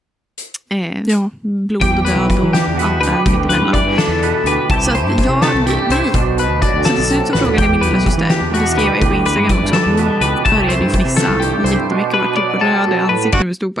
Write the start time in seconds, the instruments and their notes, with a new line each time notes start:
0.38 closed hi-hat
1.09 closed hi-hat
1.81 clean electric guitar E2 G4 G5, picked electric bass E2, kick, closed hi-hat
2.05 clean electric guitar B4, closed hi-hat
2.17 picked electric bass B1
2.28 clean electric guitar E3, kick, closed hi-hat
2.43 picked electric bass E3
2.53 clean electric guitar D4 G4, snare, closed hi-hat
2.68 picked electric bass E2
2.77 clean electric guitar B2 F#4 B4, closed hi-hat
3.01 picked electric bass D2, clean electric guitar G4 B4, closed hi-hat
3.26 picked electric bass D2, clean electric guitar E2 G4, kick, closed hi-hat
3.49 clean electric guitar B4, closed hi-hat
3.62 picked electric bass G2
3.73 clean electric guitar E3 D5, kick, closed hi-hat
3.85 picked electric bass G2
3.98 clean electric guitar D4 A4, snare, closed hi-hat
4.08 picked electric bass E2
4.22 clean electric guitar B2 B4, closed hi-hat
4.44 picked electric bass D2, clean electric guitar G4 B4, closed hi-hat
4.70 picked electric bass C2, clean electric guitar C3 E3 A3 E4 G4 A5, kick, closed hi-hat
4.94 clean electric guitar C5, closed hi-hat
5.06 picked electric bass G2
5.17 clean electric guitar E3, kick, closed hi-hat
5.28 picked electric bass C3
5.42 clean electric guitar A3 A4, snare, closed hi-hat
5.54 picked electric bass C2
5.66 clean electric guitar G2 G4, closed hi-hat
5.89 picked electric bass C2, clean electric guitar E4 C5, closed hi-hat
6.14 picked electric bass B1, clean electric guitar B2 D4, kick, closed hi-hat
6.38 clean electric guitar B4, closed hi-hat
6.50 picked electric bass D2
6.62 clean electric guitar F#3 D5, kick, closed hi-hat
6.74 picked electric bass D2
6.85 clean electric guitar B2 A4, snare, closed hi-hat
6.98 picked electric bass B1
7.10 clean electric guitar C3, closed hi-hat
7.33 picked electric bass A1, clean electric guitar D3 B4, snare
7.46 floor tom
7.58 picked electric bass E2, clean electric guitar E2 G4 G5, kick, closed hi-hat
7.81 clean electric guitar B4, closed hi-hat
7.94 picked electric bass B1
8.06 clean electric guitar E3, kick, closed hi-hat
8.18 picked electric bass E3
8.30 clean electric guitar D4 G4, snare, closed hi-hat
8.41 picked electric bass E2
8.54 clean electric guitar B2 F#4 B4, closed hi-hat
8.77 picked electric bass D2, clean electric guitar G4 B4, closed hi-hat
9.01 picked electric bass D2, clean electric guitar E2 G4, kick, closed hi-hat
9.25 clean electric guitar B4, closed hi-hat
9.37 picked electric bass G2
9.49 clean electric guitar E3 D5, kick, closed hi-hat
9.63 picked electric bass G2
9.73 clean electric guitar D4 A4, snare, closed hi-hat
9.86 picked electric bass E2
9.97 clean electric guitar B2 B4, closed hi-hat
10.21 picked electric bass C#2, clean electric guitar G4 B4, closed hi-hat
10.45 picked electric bass C2, clean electric guitar C3 E3 A3 E4 G4 A5, kick, closed hi-hat
10.69 clean electric guitar C5, closed hi-hat
10.80 picked electric bass G2
10.94 clean electric guitar E3, kick, closed hi-hat
11.05 picked electric bass C3
11.17 clean electric guitar A3 A4, snare, closed hi-hat
11.28 picked electric bass C2
11.40 clean electric guitar G2 G4, closed hi-hat
11.64 picked electric bass C2, clean electric guitar E4 C5, closed hi-hat
11.90 clean electric guitar B2 D4
12.14 clean electric guitar B4
12.36 clean electric guitar F#3 D5
12.61 clean electric guitar C3 A4
12.87 clean electric guitar B2
13.09 clean electric guitar A2 B4
13.32 picked electric bass G1, clean electric guitar G2 A3 D5, trumpet F#4, kick, crash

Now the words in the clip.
Eh, Ja, blod och död och allt där mittemellan. Så att jag, nej. Så till slut så frågade jag min lilla syster och det skrev jag ju på Instagram också. Hon började ju fnissa jättemycket och var typ röd i ansiktet när vi stod på